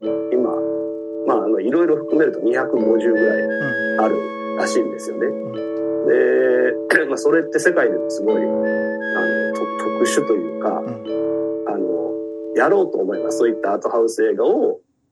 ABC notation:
X:1
M:4/4
L:1/16
Q:"Swing 16ths" 1/4=87
K:Dlyd
V:1 name="Flute"
z16 | z2 a'2 g'3 c'4- c' z4 | z16 | z2 a'2 g'3 c'4- c' z4 |
z16 |]
V:2 name="Vibraphone"
[EAd]12 [EAd]4 | [A,EGBc]16 | [EAd]12 [EAd]4 | [A,EGBc]16 |
[EAd]12 [EAd]4 |]